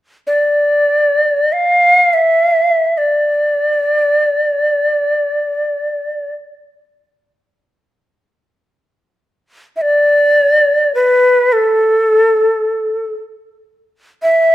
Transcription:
0.27 1.54 D5 medium
1.53 2.15 F5 medium
2.13 2.99 E5 medium
2.98 6.33 D5 medium
9.76 9.83 E5 soft
9.82 10.94 D5 medium
10.95 11.54 B4 medium
11.52 13.14 A4 medium
14.22 14.55 E5 medium

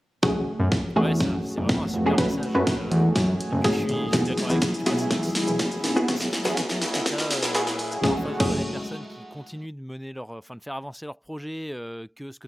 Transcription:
0.23 0.41 F#1 loud
0.23 0.71 A3 medium
0.23 4.09 A3 medium
0.23 0.71 C#4 medium
0.23 0.71 F#4 medium
0.23 4.09 F#4 medium
0.23 0.71 G#4 loud
0.23 8.00 G#4 medium
0.23 kick loud
0.23 snare medium
0.59 0.69 F#2 loud
0.72 kick loud
0.72 snare medium
0.96 1.22 E2 medium
0.96 1.60 A3 medium
0.96 1.60 C#4 medium
0.96 1.60 F#4 medium
0.96 1.60 G#4 loud
1.20 1.39 F#2 loud
1.20 kick loud
1.20 snare medium
1.57 1.66 F#1 medium
1.69 1.87 G#1 loud
1.69 kick loud
1.69 snare medium
1.94 2.12 F1 medium
2.06 2.14 A3 medium
2.06 2.14 C#4 medium
2.06 2.14 F#4 medium
2.06 2.14 G#4 loud
2.18 2.36 F#1 loud
2.18 2.42 A3 medium
2.18 2.42 C#4 medium
2.18 2.42 F#4 medium
2.18 2.42 B4 medium
2.18 kick loud
2.18 snare medium
2.18 closed hi-hat medium
2.43 closed hi-hat soft
2.55 2.64 F#2 medium
2.55 3.19 A3 medium
2.55 3.19 C#4 medium
2.55 3.19 F#4 medium
2.55 3.19 B4 medium
2.67 kick loud
2.67 snare medium
2.67 closed hi-hat medium
2.91 3.09 E2 medium
2.91 closed hi-hat medium
3.16 3.34 F#2 loud
3.16 kick loud
3.16 snare medium
3.16 closed hi-hat medium
3.41 closed hi-hat medium
3.52 3.61 F#1 loud
3.64 3.83 G#1 loud
3.64 3.96 A3 medium
3.64 3.96 C#4 medium
3.64 3.97 F#4 medium
3.64 3.97 G#4 loud
3.64 kick loud
3.64 snare medium
3.64 closed hi-hat medium
3.89 4.07 D#1 medium
3.89 closed hi-hat soft
4.13 4.31 E1 loud
4.13 8.00 F#3 medium
4.13 4.61 B3 medium
4.13 4.61 E4 medium
4.13 8.00 E4 medium
4.13 4.61 F#4 medium
4.13 4.61 G#4 medium
4.13 kick loud
4.13 snare medium
4.13 closed hi-hat medium
4.13 shaker medium
4.25 shaker medium
4.37 snare medium
4.37 open hi-hat medium
4.37 shaker soft
4.50 4.59 E2 medium
4.50 shaker medium
4.62 kick loud
4.62 snare medium
4.62 closed hi-hat medium
4.62 shaker medium
4.74 shaker medium
4.86 5.05 B1 loud
4.86 5.50 B3 medium
4.86 5.50 E4 medium
4.86 5.51 F#4 medium
4.86 5.51 G#4 loud
4.86 snare medium
4.86 open hi-hat medium
4.86 shaker medium
4.98 shaker medium
5.11 5.29 E2 loud
5.11 kick loud
5.11 snare medium
5.11 closed hi-hat medium
5.11 shaker medium
5.23 shaker medium
5.35 snare loud
5.35 open hi-hat medium
5.35 shaker medium
5.47 5.56 E1 medium
5.47 shaker medium
5.59 5.78 F#1 medium
5.59 kick loud
5.59 snare loud
5.59 closed hi-hat medium
5.59 shaker medium
5.71 shaker medium
5.84 6.02 D#1 medium
5.84 snare medium
5.84 open hi-hat medium
5.84 shaker soft
5.96 6.04 B3 medium
5.96 6.04 E4 medium
5.96 6.04 F#4 medium
5.96 6.04 G#4 medium
5.96 shaker medium
6.08 6.27 E1 loud
6.08 6.32 B3 medium
6.08 6.33 E4 medium
6.08 6.33 F#4 medium
6.08 6.33 G#4 medium
6.08 kick loud
6.08 snare loud
6.08 closed hi-hat medium
6.08 shaker medium
6.20 snare loud
6.20 shaker medium
6.33 snare loud
6.33 open hi-hat medium
6.33 shaker soft
6.45 6.54 E2 loud
6.45 7.09 B3 medium
6.45 7.09 E4 medium
6.45 7.09 F#4 medium
6.45 7.09 G#4 medium
6.45 snare loud
6.45 shaker medium
6.57 kick loud
6.57 snare loud
6.57 closed hi-hat medium
6.57 shaker medium
6.69 snare loud
6.69 shaker medium
6.82 7.00 C#2 medium
6.82 snare loud
6.82 open hi-hat medium
6.82 shaker medium
6.94 snare loud
6.94 shaker medium
7.06 kick loud
7.06 snare loud
7.06 closed hi-hat medium
7.06 shaker medium
7.18 7.27 E2 loud
7.18 snare loud
7.18 shaker medium
7.30 7.40 E1 medium
7.30 snare loud
7.30 open hi-hat medium
7.30 shaker medium
7.42 7.52 F#1 medium
7.42 snare loud
7.42 shaker medium
7.55 7.64 G#1 loud
7.55 7.87 B3 medium
7.55 7.87 E4 medium
7.55 7.87 F#4 medium
7.55 7.87 G#4 loud
7.55 snare loud
7.55 closed hi-hat medium
7.55 shaker medium
7.67 snare loud
7.67 shaker medium
7.79 7.88 E1 medium
7.79 open hi-hat medium
7.79 shaker soft
7.91 8.00 F#1 medium
7.91 shaker medium
8.03 8.17 F#1 loud
8.03 8.26 G#3 medium
8.03 8.26 A3 medium
8.03 8.17 A3 medium
8.03 8.17 C#4 medium
8.03 8.26 F#4 medium
8.03 8.17 F#4 medium
8.03 8.17 G#4 medium
8.03 kick loud
8.03 snare medium
8.40 8.63 F#1 loud
8.40 8.63 A3 medium
8.40 8.63 C#4 medium
8.40 8.63 F#4 medium
8.40 8.63 G#4 medium
8.40 kick loud
8.40 crash medium

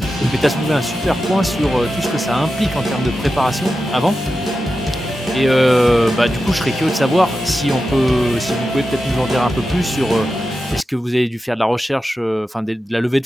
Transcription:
0.00 0.20 A#1 medium
0.00 1.61 A#2 medium
0.00 1.62 F3 medium
0.00 1.63 A#3 loud
0.00 0.59 G5 loud
0.00 kick loud
0.00 crash loud
0.21 0.40 A#1 medium
0.21 open hi-hat medium
0.41 0.61 F2 medium
0.41 snare loud
0.41 open hi-hat loud
0.61 0.81 A#1 medium
0.61 1.40 F5 loud
0.61 snare soft
0.61 open hi-hat medium
0.81 1.01 A#1 medium
0.81 open hi-hat medium
1.03 1.22 A#1 medium
1.03 kick medium
1.03 open hi-hat medium
1.23 1.42 A#1 medium
1.23 snare loud
1.23 open hi-hat medium
1.43 1.62 A#1 loud
1.43 1.83 D5 loud
1.43 kick medium
1.43 open hi-hat medium
1.62 1.82 C2 loud
1.62 3.23 C3 medium
1.62 3.24 G3 loud
1.62 3.25 C4 loud
1.62 kick loud
1.62 open hi-hat medium
1.84 2.03 C2 loud
1.84 3.01 E5 loud
1.84 open hi-hat medium
2.04 2.23 G2 medium
2.04 snare loud
2.04 open hi-hat medium
2.24 2.43 C2 medium
2.24 open hi-hat medium
2.44 2.63 C2 loud
2.44 open hi-hat medium
2.64 2.83 C2 loud
2.64 kick medium
2.64 open hi-hat medium
2.85 3.03 C2 medium
2.85 snare loud
2.85 open hi-hat medium
3.05 3.27 C2 loud
3.05 kick medium
3.05 open hi-hat medium
3.24 3.44 G1 loud
3.24 4.84 G2 medium
3.24 4.85 D3 loud
3.24 4.86 G3 loud
3.24 3.88 G5 loud
3.24 kick loud
3.24 open hi-hat medium
3.45 3.64 G1 medium
3.45 open hi-hat medium
3.65 3.84 D2 medium
3.65 snare loud
3.65 open hi-hat loud
3.85 4.05 G1 medium
3.85 4.67 F5 loud
3.85 snare soft
3.85 open hi-hat medium
4.05 4.25 G1 medium
4.05 open hi-hat loud
4.26 4.45 G1 loud
4.26 kick medium
4.26 open hi-hat medium
4.46 4.65 G1 medium
4.46 snare loud
4.46 open hi-hat medium
4.66 4.85 G1 medium
4.66 5.08 F5 loud
4.66 kick medium
4.66 open hi-hat medium
4.77 snare soft
4.86 5.05 F1 medium
4.86 6.46 F2 loud
4.86 6.46 C3 loud
4.86 6.47 F3 loud
4.86 kick loud
4.86 open hi-hat medium
5.06 5.25 F1 medium
5.06 6.24 D5 medium
5.06 open hi-hat medium
5.27 5.45 C2 medium
5.27 snare loud
5.27 open hi-hat medium
5.47 5.65 F1 medium
5.47 open hi-hat medium
5.67 5.86 F1 medium
5.67 open hi-hat medium
5.87 6.06 F1 loud
5.87 kick medium
5.87 open hi-hat medium
6.07 6.26 F1 medium
6.07 snare loud
6.07 open hi-hat medium
6.27 6.46 F1 medium
6.27 kick medium
6.27 open hi-hat medium
6.38 snare soft
6.46 6.66 A#1 loud
6.46 8.06 A#2 medium
6.46 8.07 F3 loud
6.46 8.08 A#3 loud
6.46 7.09 G5 loud
6.46 kick loud
6.46 crash loud
6.68 6.87 A#1 medium
6.68 open hi-hat medium
6.88 7.07 F2 medium
6.88 snare loud
6.88 open hi-hat loud
7.08 7.27 A#1 medium
7.08 7.85 F5 loud
7.08 snare soft
7.08 open hi-hat medium
7.28 7.47 A#1 loud
7.28 open hi-hat medium
7.48 7.67 A#1 medium
7.48 kick medium
7.48 open hi-hat medium
7.68 7.88 A#1 medium
7.68 snare loud
7.68 open hi-hat medium
7.88 8.07 A#1 medium
7.88 8.27 D5 loud
7.88 kick medium
7.88 open hi-hat medium
8.07 8.27 C2 loud
8.07 9.68 C3 loud
8.07 9.71 G3 medium
8.07 9.69 C4 medium
8.07 kick loud
8.07 open hi-hat medium
8.29 8.48 C2 medium
8.29 9.46 E5 loud
8.29 open hi-hat medium
8.49 8.68 G2 medium
8.49 snare loud
8.69 8.88 C2 medium
8.69 open hi-hat medium
8.89 9.08 C2 medium
8.89 open hi-hat medium
9.09 9.28 C2 medium
9.09 kick medium
9.09 open hi-hat medium
9.29 9.48 C2 loud
9.29 snare loud
9.29 open hi-hat medium
9.49 9.68 F#1 loud
9.49 kick medium
9.49 open hi-hat medium
9.63 9.70 F5 medium
9.68 9.88 G1 loud
9.68 10.81 G2 medium
9.68 10.81 D3 loud
9.68 10.81 G3 loud
9.68 10.27 G5 loud
9.68 kick loud
9.68 open hi-hat medium
9.89 10.08 G1 medium
9.89 open hi-hat medium
10.08 10.28 D2 medium
10.08 snare loud
10.08 open hi-hat loud
10.29 10.48 G1 medium
10.29 10.50 F5 loud
10.29 open hi-hat medium
10.50 10.69 G1 loud
10.50 10.81 G5 loud
10.50 open hi-hat loud
10.71 10.81 G1 loud
10.71 kick loud
10.71 open hi-hat medium

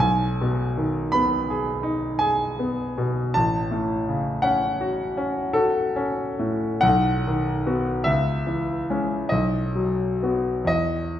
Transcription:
0.00 3.28 B1 medium
0.00 1.12 G#5 medium
0.41 1.00 B2 soft
0.77 1.35 D#3 soft
1.12 1.70 B3 soft
1.12 2.20 B5 medium
1.50 2.06 G#4 soft
1.83 2.43 D#4 soft
2.19 2.83 G#4 soft
2.19 3.34 G#5 medium
2.59 3.20 B3 soft
2.98 3.35 B2 soft
3.34 6.80 A1 medium
3.34 4.43 A5 medium
3.71 4.29 A2 soft
4.09 4.67 C#3 soft
4.42 5.03 C#4 soft
4.42 5.17 F#5 medium
4.81 5.40 F#4 soft
5.17 5.79 C#4 soft
5.53 6.21 F#4 soft
5.53 6.82 A4 medium
5.96 6.66 C#4 soft
6.39 6.84 A2 soft
6.81 8.02 B1 medium
6.81 8.04 F#5 medium
7.27 7.90 D#3 soft
7.66 8.02 B3 soft
7.66 8.02 F#4 soft
8.04 9.28 C#2 medium
8.04 9.31 E5 medium
8.47 9.15 E3 soft
8.90 9.28 G#3 soft
8.90 9.28 C#4 soft
9.29 10.65 B1 medium
9.29 10.66 D#5 medium
9.75 10.50 F#3 soft
10.23 10.66 B3 soft
10.23 10.66 F#4 soft
10.65 11.20 E2 medium
10.65 11.20 D#5 medium

